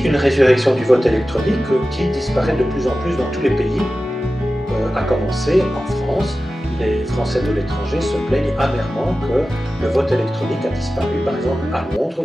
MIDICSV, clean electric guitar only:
0, 0, Header, 1, 2, 480
1, 0, Start_track
1, 0, Key_signature, 3, "major"
1, 0, Tempo, 602410
1, 1096, Time_signature, 4, 2, 24, 8
1, 9532, End_track
2, 0, Start_track
2, 0, Title_t, "Clean electric guitar"
2, 0, Program_c, 0, 27
2, 0, Note_on_c, 0, 52, 81
2, 0, Note_on_c, 0, 59, 61
2, 0, Note_on_c, 0, 61, 54
2, 130, Note_off_c, 0, 59, 0
2, 140, Note_on_c, 0, 59, 60
2, 385, Note_on_c, 0, 69, 66
2, 608, Note_off_c, 0, 61, 0
2, 618, Note_on_c, 0, 61, 58
2, 848, Note_off_c, 0, 59, 0
2, 858, Note_on_c, 0, 59, 62
2, 1094, Note_off_c, 0, 59, 0
2, 1097, Note_off_c, 0, 69, 0
2, 1097, Note_on_c, 0, 57, 88
2, 1100, Note_off_c, 0, 52, 0
2, 1100, Note_on_c, 0, 66, 75
2, 1145, Note_off_c, 0, 61, 0
2, 1341, Note_on_c, 0, 62, 60
2, 1574, Note_off_c, 0, 57, 0
2, 1578, Note_on_c, 0, 57, 56
2, 1818, Note_off_c, 0, 62, 0
2, 1821, Note_on_c, 0, 62, 59
2, 2057, Note_off_c, 0, 57, 0
2, 2060, Note_on_c, 0, 57, 56
2, 2286, Note_off_c, 0, 66, 0
2, 2289, Note_on_c, 0, 66, 60
2, 2533, Note_off_c, 0, 62, 0
2, 2536, Note_on_c, 0, 62, 52
2, 2780, Note_off_c, 0, 57, 0
2, 2783, Note_on_c, 0, 57, 58
2, 3019, Note_off_c, 0, 57, 0
2, 3023, Note_off_c, 0, 66, 0
2, 3023, Note_on_c, 0, 57, 83
2, 3026, Note_on_c, 0, 66, 71
2, 3260, Note_off_c, 0, 62, 0
2, 3263, Note_on_c, 0, 62, 58
2, 3488, Note_off_c, 0, 57, 0
2, 3497, Note_on_c, 0, 57, 59
2, 3724, Note_off_c, 0, 62, 0
2, 3733, Note_on_c, 0, 62, 59
2, 3964, Note_off_c, 0, 57, 0
2, 3974, Note_on_c, 0, 57, 66
2, 4206, Note_off_c, 0, 66, 0
2, 4215, Note_on_c, 0, 66, 68
2, 4446, Note_off_c, 0, 62, 0
2, 4455, Note_on_c, 0, 62, 61
2, 4683, Note_off_c, 0, 57, 0
2, 4692, Note_on_c, 0, 57, 58
2, 4934, Note_off_c, 0, 66, 0
2, 4936, Note_on_c, 0, 52, 90
2, 4941, Note_on_c, 0, 68, 65
2, 4981, Note_off_c, 0, 57, 0
2, 4982, Note_off_c, 0, 62, 0
2, 5172, Note_on_c, 0, 59, 59
2, 5289, Note_off_c, 0, 59, 0
2, 5289, Note_on_c, 0, 61, 45
2, 5410, Note_on_c, 0, 59, 61
2, 5644, Note_off_c, 0, 61, 0
2, 5653, Note_on_c, 0, 61, 59
2, 5890, Note_off_c, 0, 59, 0
2, 5893, Note_on_c, 0, 59, 65
2, 6132, Note_off_c, 0, 68, 0
2, 6135, Note_on_c, 0, 66, 63
2, 6254, Note_off_c, 0, 66, 0
2, 6254, Note_on_c, 0, 68, 53
2, 6373, Note_off_c, 0, 61, 0
2, 6376, Note_on_c, 0, 61, 57
2, 6612, Note_off_c, 0, 59, 0
2, 6615, Note_on_c, 0, 59, 55
2, 6849, Note_off_c, 0, 52, 0
2, 6852, Note_on_c, 0, 52, 89
2, 6854, Note_off_c, 0, 68, 0
2, 6858, Note_on_c, 0, 69, 74
2, 7085, Note_off_c, 0, 61, 0
2, 7088, Note_on_c, 0, 61, 57
2, 7112, Note_off_c, 0, 59, 0
2, 7339, Note_on_c, 0, 59, 62
2, 7571, Note_off_c, 0, 61, 0
2, 7576, Note_off_c, 0, 59, 0
2, 7576, Note_on_c, 0, 59, 60
2, 7694, Note_off_c, 0, 59, 0
2, 7694, Note_on_c, 0, 61, 48
2, 7815, Note_on_c, 0, 59, 61
2, 8050, Note_off_c, 0, 69, 0
2, 8059, Note_on_c, 0, 69, 63
2, 8289, Note_off_c, 0, 61, 0
2, 8299, Note_on_c, 0, 61, 58
2, 8535, Note_off_c, 0, 59, 0
2, 8538, Note_on_c, 0, 59, 63
2, 8772, Note_off_c, 0, 52, 0
2, 8775, Note_on_c, 0, 52, 86
2, 8777, Note_off_c, 0, 69, 0
2, 8781, Note_on_c, 0, 68, 72
2, 8825, Note_off_c, 0, 61, 0
2, 9022, Note_on_c, 0, 64, 58
2, 9258, Note_off_c, 0, 59, 0
2, 9261, Note_on_c, 0, 59, 63
2, 9484, Note_off_c, 0, 64, 0
2, 9494, Note_on_c, 0, 64, 63
2, 9532, Note_off_c, 0, 52, 0
2, 9532, Note_off_c, 0, 59, 0
2, 9532, Note_off_c, 0, 64, 0
2, 9532, Note_off_c, 0, 68, 0
2, 9532, End_track
0, 0, End_of_file